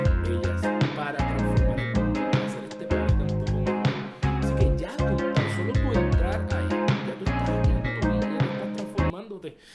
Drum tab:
HH |xxxxx-xxx-xxx-xx|xxxxx-xxx-xxx-xx|xxxxx-xxx-xxx-xx|
SD |----o-------o---|----o-o-----o---|----o-------o---|
BD |o-------o-------|o-------o-----o-|o-------o-------|